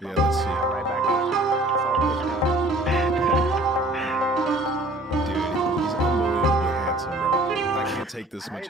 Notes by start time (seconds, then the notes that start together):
0.16 G2 G4, tabla tin, tabla ge
0.40 C5
0.63 tabla na
0.81 C3
0.85 C5, tabla na
1.04 G4, tabla na
1.09 F4
1.32 G4
1.42 C3
1.52 C5, tabla na
1.75 C5, tabla na
1.97 D4, tabla tin, tabla ge
2.05 C2
2.23 D#4
2.42 F4, tabla na, tabla ge
2.64 G2, tabla te
2.69 D#4
2.87 tabla na, tabla ge
2.91 F4
3.10 C5, tabla te
3.29 C3, tabla tin, tabla ge
3.35 F4
3.54 G4 C5
3.76 tabla na
3.89 C3
4.01 C5
4.21 C5, tabla na
4.36 D#4
4.46 D4
4.52 C2
4.66 tabla na
5.11 G2 D4, tabla tin, tabla ge
5.35 D#4
5.54 F4, tabla te
5.66 tabla te
5.77 C3 D#4, tabla ke
5.88 tabla te
5.99 F4, tabla na, tabla ge
6.23 C5
6.37 C3
6.43 G4, tabla tin, tabla ge
6.68 C5
6.88 tabla na
7.00 C2
7.11 C5
7.33 F4, tabla na
7.49 G#4
7.55 G4
7.62 G2
7.76 tabla na
8.00 C5